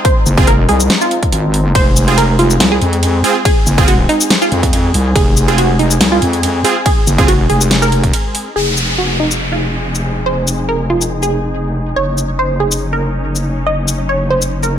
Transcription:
0.00 8.52 G#3 medium
0.00 8.52 C4 medium
0.00 1.73 D#4 medium
0.05 0.38 C5 loud
0.05 kick loud
0.05 closed hi-hat medium
0.26 0.67 F#1 medium
0.26 shaker medium
0.37 0.48 C4 medium
0.37 0.48 F4 medium
0.37 0.48 G#4 loud
0.37 kick loud
0.37 closed hi-hat medium
0.47 0.64 A#4 medium
0.47 closed hi-hat medium
0.69 0.88 C2 medium
0.69 0.93 G#4 medium
0.69 open hi-hat medium
0.80 shaker medium
0.90 snare loud
0.90 closed hi-hat medium
1.01 1.67 F4 loud
1.01 shaker medium
1.11 closed hi-hat medium
1.23 kick medium
1.23 closed hi-hat medium
1.32 1.74 G#1 loud
1.32 closed hi-hat medium
1.54 open hi-hat medium
1.75 2.59 F1 loud
1.75 8.54 G#4 medium
1.75 2.08 C5 loud
1.75 kick loud
1.75 closed hi-hat medium
1.75 ride medium
1.96 shaker medium
2.08 2.18 C4 medium
2.08 2.18 F4 medium
2.08 2.18 G#4 loud
2.08 closed hi-hat medium
2.18 2.34 A#4 loud
2.18 closed hi-hat medium
2.18 ride soft
2.39 2.63 F4 medium
2.39 open hi-hat medium
2.50 shaker medium
2.60 2.80 C2 loud
2.60 snare loud
2.60 closed hi-hat medium
2.60 ride medium
2.72 3.37 G#4 medium
2.82 3.22 F2 loud
2.82 closed hi-hat soft
2.93 closed hi-hat medium
3.03 closed hi-hat medium
3.03 ride soft
3.24 3.36 C4 loud
3.24 3.36 F4 medium
3.24 3.36 G#4 loud
3.24 open hi-hat medium
3.45 3.78 G#4 loud
3.45 kick loud
3.45 closed hi-hat medium
3.45 ride medium
3.67 4.08 F#1 loud
3.67 shaker medium
3.78 3.88 C4 medium
3.78 3.88 F4 medium
3.78 3.88 G#4 loud
3.78 kick loud
3.78 closed hi-hat medium
3.88 4.04 F#4 medium
3.88 closed hi-hat medium
3.88 ride soft
4.09 4.33 D#4 medium
4.09 open hi-hat medium
4.21 shaker medium
4.30 snare loud
4.30 closed hi-hat medium
4.30 ride medium
4.42 5.08 F4 loud
4.42 shaker medium
4.52 4.93 F2 loud
4.52 closed hi-hat soft
4.63 kick medium
4.63 closed hi-hat medium
4.73 closed hi-hat medium
4.73 ride soft
4.94 5.14 C2 loud
4.94 open hi-hat medium
5.16 5.99 F1 loud
5.16 5.48 G#4 loud
5.16 kick loud
5.16 closed hi-hat medium
5.16 ride medium
5.37 shaker medium
5.48 5.58 C4 loud
5.48 5.58 F4 medium
5.48 5.58 G#4 loud
5.48 closed hi-hat medium
5.58 5.74 F#4 medium
5.58 closed hi-hat medium
5.58 ride medium
5.79 6.04 D#4 loud
5.79 open hi-hat medium
5.91 shaker medium
6.01 6.20 C2 loud
6.01 snare loud
6.01 closed hi-hat medium
6.01 ride medium
6.12 6.78 F4 medium
6.22 6.63 F2 loud
6.22 closed hi-hat medium
6.33 closed hi-hat medium
6.43 closed hi-hat medium
6.43 ride soft
6.64 6.76 C4 loud
6.64 6.76 F4 medium
6.64 6.76 G#4 loud
6.64 open hi-hat medium
6.86 7.19 G#4 loud
6.86 kick loud
6.86 closed hi-hat medium
6.86 ride medium
7.07 7.48 F#1 loud
7.07 shaker medium
7.18 7.29 C4 medium
7.18 7.29 F4 medium
7.18 7.29 G#4 loud
7.18 kick loud
7.18 closed hi-hat medium
7.28 7.45 F#4 medium
7.28 closed hi-hat medium
7.28 ride medium
7.50 8.12 F1 medium
7.50 7.74 G#4 medium
7.50 open hi-hat medium
7.61 shaker medium
7.71 snare loud
7.71 closed hi-hat medium
7.71 ride medium
7.82 8.48 A#4 loud
7.82 shaker medium
7.92 closed hi-hat soft
8.03 kick medium
8.03 closed hi-hat medium
8.13 closed hi-hat medium
8.13 ride soft
8.35 open hi-hat loud
8.56 11.94 F1 medium
8.56 11.93 F3 medium
8.56 11.93 C4 medium
8.56 14.78 D#4 medium
8.56 8.89 G#4 medium
8.56 11.93 G#4 medium
8.56 downlifter medium
8.77 shaker medium
8.98 9.15 F#4 medium
9.20 9.44 D#4 medium
9.31 shaker medium
9.52 10.18 F4 medium
9.95 shaker medium
10.26 10.59 C5 loud
10.47 shaker medium
10.69 10.85 A#4 medium
10.90 11.14 F4 medium
11.01 shaker medium
11.23 11.88 G#4 medium
11.23 shaker soft
11.96 14.78 F#1 medium
11.96 14.78 F#3 medium
11.96 14.78 C#4 medium
11.96 12.29 C#5 medium
12.18 shaker medium
12.39 12.55 C5 medium
12.60 12.84 G#4 medium
12.72 shaker medium
12.93 13.59 A#4 medium
13.35 shaker medium
13.67 13.99 D#5 medium
13.88 shaker medium
14.09 14.26 C#5 medium
14.30 14.55 C5 medium
14.42 shaker medium
14.63 14.78 A#4 medium
14.63 shaker soft

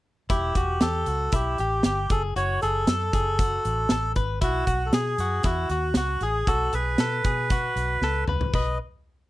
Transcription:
0.30 0.52 E1 medium
0.30 0.56 E4 medium
0.30 0.83 G4 medium
0.30 kick medium
0.30 closed hi-hat medium
0.55 0.78 E1 medium
0.55 0.82 F#4 medium
0.55 kick medium
0.55 closed hi-hat medium
0.81 1.03 E2 medium
0.81 1.08 G4 medium
0.81 1.34 A4 medium
0.81 snare loud
0.81 closed hi-hat medium
1.06 1.29 C#2 medium
1.06 1.33 F#4 medium
1.06 closed hi-hat medium
1.32 1.55 B1 medium
1.32 1.59 E4 medium
1.32 1.83 G4 medium
1.32 kick medium
1.32 closed hi-hat medium
1.58 1.81 A1 medium
1.58 1.84 G4 medium
1.58 closed hi-hat medium
1.83 2.06 G1 medium
1.83 2.11 G4 medium
1.83 snare medium
1.83 closed hi-hat medium
2.10 2.32 F#1 medium
2.10 2.36 G#4 medium
2.10 2.22 A4 medium
2.10 kick medium
2.10 closed hi-hat medium
2.36 2.58 F#1 medium
2.36 2.62 F#4 medium
2.36 2.60 C#5 loud
2.36 closed hi-hat medium
2.62 2.84 F#1 medium
2.62 2.88 G#4 medium
2.62 4.12 A4 medium
2.62 closed hi-hat medium
2.87 3.09 F#2 medium
2.87 3.14 A4 medium
2.87 snare loud
2.87 closed hi-hat medium
3.13 3.57 F#1 medium
3.13 3.39 G#4 medium
3.13 kick medium
3.13 closed hi-hat medium
3.39 3.87 F#4 medium
3.39 kick medium
3.39 closed hi-hat medium
3.65 3.87 A1 medium
3.65 closed hi-hat medium
3.89 4.12 A1 medium
3.89 4.16 A4 medium
3.89 snare medium
3.89 closed hi-hat medium
4.16 4.38 G#1 medium
4.16 4.41 B4 medium
4.16 kick medium
4.16 closed hi-hat medium
4.41 4.64 B1 medium
4.41 4.67 E4 medium
4.41 4.88 F#4 medium
4.41 kick medium
4.41 closed hi-hat medium
4.67 4.89 B1 medium
4.67 4.93 F#4 medium
4.67 kick medium
4.67 closed hi-hat medium
4.86 4.93 A4 medium
4.93 5.15 B2 loud
4.93 5.46 G#4 medium
4.93 5.19 G#4 medium
4.93 snare loud
4.93 closed hi-hat medium
5.18 5.40 F#2 medium
5.18 5.45 F#4 medium
5.18 closed hi-hat medium
5.43 5.66 E2 medium
5.43 5.71 E4 medium
5.43 5.95 F#4 medium
5.43 kick medium
5.43 snare soft
5.43 closed hi-hat medium
5.70 5.92 D#2 medium
5.70 5.96 F#4 medium
5.70 closed hi-hat medium
5.94 6.17 C#2 medium
5.94 6.23 F#4 medium
5.94 6.22 F#4 medium
5.94 snare medium
5.94 closed hi-hat medium
6.21 6.43 A1 medium
6.21 6.49 G#4 medium
6.21 6.48 G#4 medium
6.21 closed hi-hat medium
6.47 6.69 B1 loud
6.47 6.74 F#4 medium
6.47 6.74 A4 loud
6.47 kick medium
6.47 closed hi-hat medium
6.73 6.95 B1 medium
6.73 6.99 G#4 medium
6.73 8.24 B4 medium
6.73 closed hi-hat medium
6.98 7.21 B2 medium
6.98 7.25 A4 medium
6.98 snare loud
6.98 closed hi-hat medium
7.24 7.69 B2 medium
7.24 7.51 G#4 medium
7.24 kick medium
7.24 closed hi-hat medium
7.50 8.00 F#4 medium
7.50 kick medium
7.50 closed hi-hat medium
7.76 7.98 B1 medium
7.76 closed hi-hat medium
8.01 8.24 C#2 medium
8.01 8.28 A4 medium
8.01 snare medium
8.27 8.50 C#2 medium
8.27 8.54 B4 medium
8.27 mid tom medium
8.41 floor tom medium
8.53 8.78 B1 medium
8.53 8.78 B4 medium
8.53 8.78 D#5 medium
8.53 kick medium
8.53 crash medium

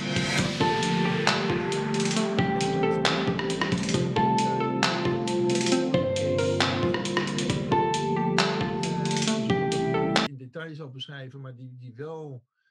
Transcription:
0.00 0.15 C2 loud
0.00 0.37 D3 medium
0.00 0.37 A#3 medium
0.00 0.34 C4 medium
0.00 0.37 F4 medium
0.00 0.34 C5 medium
0.00 reverse cymbal medium
0.16 0.38 C2 loud
0.16 kick loud
0.16 closed hi-hat medium
0.38 0.60 G1 loud
0.38 2.15 F3 medium
0.38 1.26 G3 medium
0.38 5.68 A3 medium
0.38 2.14 A#3 medium
0.38 3.91 G4 loud
0.38 kick loud
0.38 closed hi-hat medium
0.38 downlifter medium
0.60 1.46 G1 loud
0.60 1.48 F4 medium
0.60 2.12 A4 medium
0.60 kick loud
0.83 closed hi-hat medium
1.05 2.16 G4 medium
1.28 2.16 G3 medium
1.28 clap loud
1.28 closed hi-hat medium
1.50 2.14 G1 loud
1.50 2.16 F4 medium
1.50 kick loud
1.72 closed hi-hat medium
1.94 closed hi-hat soft
2.00 closed hi-hat medium
2.05 closed hi-hat medium
2.11 closed hi-hat medium
2.16 5.68 G3 medium
2.16 3.04 A3 medium
2.16 3.92 C4 medium
2.16 closed hi-hat medium
2.39 3.24 A1 loud
2.39 3.90 G4 medium
2.39 3.27 G4 medium
2.39 kick loud
2.61 closed hi-hat medium
2.83 3.94 A4 loud
3.05 3.94 A3 medium
3.05 clap loud
3.05 closed hi-hat medium
3.27 3.70 A1 loud
3.27 3.94 G4 medium
3.27 kick loud
3.39 cross-stick medium
3.50 closed hi-hat medium
3.61 cross-stick medium
3.72 3.93 A1 loud
3.72 kick loud
3.72 closed hi-hat soft
3.78 closed hi-hat medium
3.83 closed hi-hat medium
3.89 closed hi-hat medium
3.94 4.15 F1 loud
3.94 4.82 F3 medium
3.94 7.46 C4 medium
3.94 7.46 F4 medium
3.94 kick loud
3.94 closed hi-hat medium
4.16 5.02 F1 loud
4.16 5.04 F4 medium
4.16 5.68 A4 medium
4.16 kick loud
4.38 closed hi-hat medium
4.60 5.72 A4 loud
4.83 5.72 F3 medium
4.83 clap loud
4.83 closed hi-hat medium
5.05 5.69 F1 loud
5.05 5.72 F4 medium
5.05 kick loud
5.28 closed hi-hat medium
5.50 closed hi-hat soft
5.55 closed hi-hat medium
5.61 closed hi-hat medium
5.66 closed hi-hat medium
5.71 7.48 D3 medium
5.71 9.24 A#3 medium
5.71 6.60 C4 medium
5.71 closed hi-hat medium
5.94 6.79 G2 loud
5.94 6.82 F4 medium
5.94 7.46 C5 medium
5.94 kick loud
6.16 closed hi-hat medium
6.38 7.50 A#4 medium
6.38 open hi-hat medium
6.61 7.50 C4 medium
6.61 clap loud
6.61 closed hi-hat medium
6.83 7.47 C2 loud
6.83 7.50 F4 medium
6.83 kick loud
6.94 cross-stick medium
7.05 closed hi-hat medium
7.17 cross-stick medium
7.27 closed hi-hat soft
7.38 closed hi-hat medium
7.50 7.71 G1 loud
7.50 9.26 F3 medium
7.50 8.37 G3 medium
7.50 10.27 A3 medium
7.50 9.26 G4 medium
7.50 kick loud
7.50 closed hi-hat medium
7.71 8.57 G1 loud
7.71 8.59 F4 medium
7.71 9.24 A4 medium
7.71 kick loud
7.94 closed hi-hat medium
8.16 9.27 G4 medium
8.39 9.27 G3 medium
8.39 clap loud
8.39 closed hi-hat medium
8.61 9.25 G1 loud
8.61 9.27 F4 medium
8.61 kick loud
8.83 closed hi-hat medium
9.05 closed hi-hat soft
9.11 closed hi-hat medium
9.17 closed hi-hat medium
9.22 closed hi-hat medium
9.27 10.27 C3 medium
9.27 10.27 G3 medium
9.27 10.15 A3 medium
9.27 10.27 E4 medium
9.27 closed hi-hat medium
9.50 10.27 A1 loud
9.50 10.27 G4 medium
9.50 kick loud
9.72 closed hi-hat medium
9.94 10.27 A4 loud
10.16 10.27 A3 medium
10.16 clap loud
10.16 closed hi-hat medium

